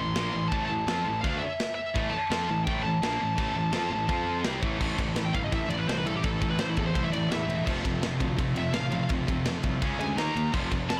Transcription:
Already playing: picked electric bass A1, lead electric guitar C6
0.00 distorted electric guitar A2 E3
0.15 picked electric bass A#1, distorted electric guitar A#2 F3 A#3, snare, crash
0.33 picked electric bass A1, distorted electric guitar A2 E3
0.48 picked electric bass A1, distorted electric guitar A2 E3, lead electric guitar A5, kick, crash
0.52 distorted electric guitar A3
0.65 picked electric bass A1, distorted electric guitar A2 E3, lead electric guitar A5
0.87 picked electric bass F2, distorted electric guitar F3 C4 F4, snare, crash
1.04 picked electric bass A1, distorted electric guitar A2 E3
1.21 picked electric bass D2, distorted electric guitar D3 A3 D4, lead electric guitar F5, kick, crash
1.39 lead electric guitar E5
1.60 snare, crash
1.75 lead electric guitar E5
1.95 picked electric bass A1, distorted electric guitar A2 E3 A3, kick, crash
2.10 lead electric guitar A5, muted distorted electric guitar stroke, muted picked electric bass stroke
2.30 picked electric bass F2, distorted electric guitar F3 C4 F4, snare, crash
2.48 picked electric bass A1, distorted electric guitar A2 E3
2.64 picked electric bass A1, distorted electric guitar A2 E3 A3, lead electric guitar G5, kick, crash
2.83 picked electric bass A1, distorted electric guitar A2 E3, lead electric guitar A5
3.02 picked electric bass A#1, distorted electric guitar A#2 F3 A#3, snare, crash
3.20 picked electric bass A1, distorted electric guitar A2 E3
3.37 picked electric bass A1, distorted electric guitar A2 E3 A3, kick, crash
3.55 picked electric bass A1, distorted electric guitar A2 E3
3.73 picked electric bass F2, distorted electric guitar F3 C4 F4, snare, crash
3.90 picked electric bass A1, distorted electric guitar A2 E3
4.09 picked electric bass F2, distorted electric guitar F3 C4 F4, kick, crash
4.44 picked electric bass C2, distorted electric guitar C3 G3 C4, snare, crash
4.62 picked electric bass A1, distorted electric guitar A2 E3 A3, kick
4.79 picked electric bass A1, distorted electric guitar A2 E3 A3 C4 E4 A4, kick, crash
4.97 picked electric bass A1, distorted electric guitar A2 E3 A3 C4 E4 A4, kick, ride
5.14 picked electric bass A1, distorted electric guitar A2 E3 A3 C4 E4 A4, snare, ride
5.25 lead electric guitar G5
5.33 picked electric bass G1, distorted electric guitar A2 E3 A3 C4 E4 A4, lead electric guitar F5, kick, ride
5.44 lead electric guitar D#5
5.51 picked electric bass A1, distorted electric guitar A2 E3 A3 C4 E4 A4, lead electric guitar E5, kick, ride
5.69 picked electric bass A1, distorted electric guitar A2 E3 A3 C4 E4 A4, lead electric guitar D5, ride
5.79 lead electric guitar B4
5.87 picked electric bass C2, distorted electric guitar A2 E3 A3 C4 E4 A4, lead electric guitar C5, snare, ride
5.98 lead electric guitar B4
6.05 distorted electric guitar A2 E3 A3 C4 E4 A4, lead electric guitar A4, ride
6.15 lead electric guitar G4
6.23 picked electric bass A1, distorted electric guitar A2 E3 A3 C4 E4 A4, lead electric guitar A4, kick, ride
6.41 picked electric bass A1, distorted electric guitar A2 E3 A3 C4 E4 A4, kick, ride
6.50 lead electric guitar B4
6.59 picked electric bass A1, distorted electric guitar A2 E3 A3 C4 E4 A4, lead electric guitar C5, snare, ride
6.70 lead electric guitar E4
6.77 picked electric bass E2, distorted electric guitar A2 E3 A3 C4 E4 A4, lead electric guitar A4, kick, ride
6.86 lead electric guitar C5
6.95 picked electric bass C2, distorted electric guitar A2 E3 A3 C4 E4 A4, lead electric guitar C5, kick, ride
7.04 lead electric guitar E5
7.12 picked electric bass A1, distorted electric guitar A2 E3 A3 C4 E4 A4, lead electric guitar D5, ride
7.30 picked electric bass E2, distorted electric guitar A2 E3 A3 C4 E4 A4, lead electric guitar E5, snare, ride
7.47 picked electric bass E1, distorted electric guitar A2 E3 A3 C4 E4 A4, ride
7.64 picked electric bass F1, distorted electric guitar F2 C3 F3 A3 C4 F4 A4, kick, crash
7.82 picked electric bass F1, distorted electric guitar F2 C3 F3 A3 C4 F4, kick, ride
7.86 distorted electric guitar C3 A4
8.01 picked electric bass F1, distorted electric guitar F2 C3 F3 A3 C4 F4 A4, snare, ride
8.19 picked electric bass D2, distorted electric guitar F2 C3 F3 A3 C4 F4 A4, kick, ride
8.37 picked electric bass F1, distorted electric guitar F2 C3 F3 A3 C4 F4 A4, kick, ride
8.55 picked electric bass F1, distorted electric guitar F2 C3 F3 A3 C4 F4 A4, lead electric guitar E5, ride
8.73 picked electric bass A1, distorted electric guitar F2 C3 F3 A3 C4 F4 A4, lead electric guitar F5, snare, ride
8.91 distorted electric guitar F2 C3 F3 A3 C4 F4 A4, ride
9.09 picked electric bass F1, distorted electric guitar F2 C3 F3 A3 C4 F4 A4, kick, ride
9.27 picked electric bass F1, distorted electric guitar F2 C3 F3 A3 C4 F4 A4, kick, ride
9.45 picked electric bass F1, distorted electric guitar F2 C3 F3 A3 C4 F4 A4, snare, ride
9.63 picked electric bass C2, distorted electric guitar F2 C3 F3 A3 C4 F4 A4, kick, ride
9.82 picked electric bass C#2, distorted electric guitar C#3 G#3 C#4 G#4, kick, ride
9.99 picked electric bass D2, distorted electric guitar C#3 G#3 C#4 G#4, lead electric guitar G#5, ride
10.16 picked electric bass D#2, distorted electric guitar D#3 A#3 D#4 A#4, lead electric guitar A#5, snare, ride
10.34 picked electric bass D#2, distorted electric guitar D#3 A#3 D#4 A#4, ride
10.52 picked electric bass F1, distorted electric guitar F2 C3 F3 C4 F4 A4, kick, crash
10.70 picked electric bass F1, distorted electric guitar F2 C3 F3 C4 F4 A4, kick, ride
10.88 picked electric bass F1, distorted electric guitar F2 C3 F3 C4 F4 A4, lead electric guitar A5, snare, ride

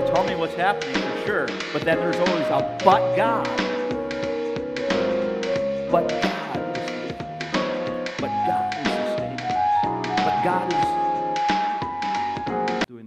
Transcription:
Already playing: upright bass E1, grand piano F3 C#4 D#4 G#4, vibraphone C#5
0.14 vibraphone B4, ride, shaker
0.26 upright bass D#2, vibraphone A#4, kick, ride, shaker
0.47 shaker
0.59 low conga, shaker
0.80 ride, shaker
0.92 grand piano F3 C#4 D#4 F#4, snare, hi-hat pedal, ride, shaker
1.02 grand piano G#4
1.13 shaker
1.26 upright bass F2, kick, low conga, shaker
1.46 snare, ride, high conga, shaker
1.60 ride, high conga, shaker
1.80 kick, shaker
1.91 upright bass F2, grand piano F3 C#4 D#4 G#4, kick, shaker
2.12 ride, high conga, shaker
2.25 vibraphone D#5, snare, hi-hat pedal, ride, shaker
2.46 upright bass B1, shaker
2.58 upright bass A#1, vibraphone F5, kick, high conga, low conga, shaker
2.79 vibraphone C#5, snare, ride, shaker
2.91 upright bass B1, kick, ride, shaker
3.12 shaker
3.23 grand piano D#3 B3 C#4 B4, vibraphone B4, low conga, shaker
3.45 ride, shaker
3.58 snare, hi-hat pedal, ride, shaker
3.78 shaker
3.89 upright bass C#2, grand piano D#3 B3 C#4 A#4, kick, low conga, shaker
3.93 vibraphone C#5
4.11 ride, high conga, shaker
4.23 vibraphone A#4, kick, ride, high conga, shaker
4.45 shaker
4.56 upright bass C#2, vibraphone B4, kick, shaker
4.77 vibraphone C#5, ride, high conga, shaker
4.88 upright bass G#1, grand piano F#3 C4 F4 A#4, snare, hi-hat pedal, ride, shaker
4.93 vibraphone C5
5.10 shaker
5.22 high conga, low conga, shaker
5.26 vibraphone A#4
5.43 vibraphone C#5, ride, shaker
5.56 upright bass C#2, kick, ride, shaker
5.76 shaker
5.87 grand piano F3 B3 D#4 A#4, vibraphone D#5, low conga, shaker
6.09 vibraphone F5, ride, shaker
6.22 snare, hi-hat pedal, ride, shaker
6.43 shaker
6.53 upright bass D#2, grand piano F3 B3 D#4 A#4, kick, low conga, shaker
6.74 ride, high conga, shaker
6.87 ride, high conga, shaker
7.08 kick, shaker
7.20 upright bass D#2, kick, shaker
7.40 ride, high conga, shaker
7.52 grand piano F3 B3 D#4 C#5, snare, hi-hat pedal, ride, shaker
7.74 shaker
7.86 kick, high conga, low conga, shaker
8.06 ride, shaker
8.19 upright bass G#1, vibraphone G#5, kick, ride, shaker
8.39 vibraphone F#5, shaker
8.51 low conga, shaker
8.72 ride, shaker
8.76 vibraphone F5
8.84 grand piano G#3 B3 F#4 A#4, snare, hi-hat pedal, ride, shaker
8.89 vibraphone D#5
9.05 shaker
9.18 upright bass B1, vibraphone F5, kick, low conga, shaker
9.38 ride, high conga, shaker
9.43 vibraphone F#5
9.50 kick, ride, high conga, shaker
9.56 vibraphone G#5
9.71 shaker
9.76 vibraphone A#5
9.82 upright bass B1, grand piano F#3 D4 E4 G#4, kick, shaker
10.04 ride, high conga, shaker
10.09 vibraphone F#5
10.17 upright bass E1, vibraphone G#5, snare, hi-hat pedal, ride, shaker
10.38 vibraphone A#5, shaker
10.48 grand piano F3 C#4 D#4 G#4, high conga, low conga, shaker
10.70 vibraphone G#5, ride, shaker
10.81 upright bass D#2, grand piano F3 C#4 D#4 G#4, kick, ride, shaker
11.03 shaker
11.15 low conga, shaker
11.36 ride, shaker
11.48 snare, hi-hat pedal, ride, shaker
11.69 shaker
11.81 upright bass F2, grand piano B5, kick, low conga, shaker
12.02 snare, ride, high conga, shaker
12.15 upright bass F#1, grand piano A#5, ride, high conga, shaker
12.35 grand piano G#5, kick, shaker
12.46 upright bass F1, grand piano F3 F#3 A#3 G#4 F#5, kick, shaker
12.68 upright bass F#1, ride, high conga, shaker
12.80 grand piano D#5 F5, hi-hat pedal, ride, shaker

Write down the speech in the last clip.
tell me what's happening for sure, but then there's always a but God. But God is faithful. But God is sustaining us. But God is doing